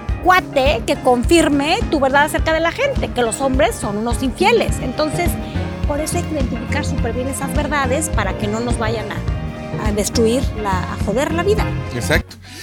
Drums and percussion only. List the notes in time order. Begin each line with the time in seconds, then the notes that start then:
0.09 kick, closed hi-hat
0.37 open hi-hat
0.66 kick, snare, clap, closed hi-hat, high conga
0.94 open hi-hat
1.24 kick, closed hi-hat, muted conga
1.52 clap, open hi-hat, muted conga, low conga
1.80 kick, snare, clap, closed hi-hat, high conga
2.10 open hi-hat, high conga
2.39 kick, closed hi-hat
2.67 open hi-hat, muted conga
2.96 kick, snare, clap, closed hi-hat, high conga
3.24 open hi-hat
3.54 kick, closed hi-hat, muted conga
3.82 clap, open hi-hat, muted conga, low conga
4.11 kick, snare, clap, high conga
4.40 snare, high conga
4.57 snare
4.69 kick, crash
4.97 open hi-hat, muted conga
5.26 kick, snare, clap, closed hi-hat, high conga
5.54 open hi-hat
5.83 kick, closed hi-hat, muted conga
6.12 open hi-hat, muted conga, low conga
6.40 kick, snare, clap, closed hi-hat, high conga
6.70 open hi-hat, high conga
6.98 kick, closed hi-hat
7.26 open hi-hat
7.55 kick, snare, clap, closed hi-hat, high conga
7.84 open hi-hat
8.13 kick, closed hi-hat, muted conga
8.42 open hi-hat, muted conga
8.70 kick, snare, clap, closed hi-hat, high conga
9.00 open hi-hat, high conga
9.28 kick, closed hi-hat
9.56 open hi-hat
9.85 kick, snare, clap, closed hi-hat, high conga
10.14 open hi-hat
10.43 kick, closed hi-hat, muted conga
10.72 open hi-hat, muted conga, low conga
11.00 kick, snare, clap, closed hi-hat, high conga
11.29 open hi-hat, high conga
11.58 kick, closed hi-hat
11.86 open hi-hat, muted conga
12.15 kick, snare, clap, closed hi-hat, high conga